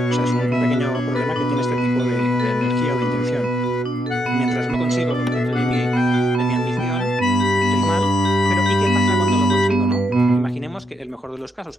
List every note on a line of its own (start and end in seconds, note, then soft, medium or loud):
0.00 1.36 B2 medium
0.00 0.12 C#5 medium
0.11 0.29 D4 medium
0.11 0.40 B4 medium
0.33 0.51 B4 medium
0.39 0.45 D5 medium
0.52 0.71 B3 medium
0.52 0.78 E5 medium
0.74 0.92 F#4 medium
0.80 0.93 D5 medium
0.93 1.13 D4 medium
0.93 1.13 C#5 medium
1.14 1.34 A4 medium
1.14 3.82 B4 medium
1.36 4.24 B2 medium
1.36 1.54 D4 medium
1.57 1.75 F#4 medium
1.78 1.96 B3 medium
2.00 2.18 F#4 medium
2.20 2.38 B3 medium
2.40 2.58 A4 medium
2.61 2.80 B3 medium
2.81 3.00 F#4 medium
3.02 3.21 D4 medium
3.23 3.42 B4 medium
3.44 3.63 B3 medium
3.64 3.83 F#4 medium
3.85 4.04 D4 medium
4.06 4.25 A4 medium
4.10 4.73 F#5 medium
4.26 7.22 B2 medium
4.26 4.45 B3 medium
4.48 4.67 A4 medium
4.70 4.88 B3 medium
4.70 5.10 E5 medium
4.89 5.08 B4 medium
5.11 5.29 D4 medium
5.11 5.34 D5 medium
5.32 5.50 A4 medium
5.32 5.43 E5 medium
5.53 5.71 D4 medium
5.53 5.97 F#5 medium
5.73 5.92 A4 medium
5.93 6.12 B3 medium
5.93 6.34 G5 medium
6.14 6.33 F#4 medium
6.35 6.54 B3 medium
6.35 6.76 A5 medium
6.56 6.75 A4 medium
6.77 6.96 B3 medium
6.77 7.00 G5 medium
6.99 7.17 B4 medium
6.99 7.19 A5 medium
7.19 10.08 G2 medium
7.19 7.38 B3 medium
7.19 9.67 B5 loud
7.40 7.59 G4 medium
7.62 7.80 B3 medium
7.82 8.01 B4 medium
8.03 8.21 D4 medium
8.25 8.43 G4 medium
8.46 8.64 D4 medium
8.66 8.84 G4 medium
8.87 9.05 B3 medium
9.08 9.26 F#4 medium
9.28 9.46 B3 medium
9.50 9.68 G4 medium
9.71 9.88 B3 medium
9.92 10.10 B4 medium
10.12 10.31 B2 medium
10.12 10.31 B3 medium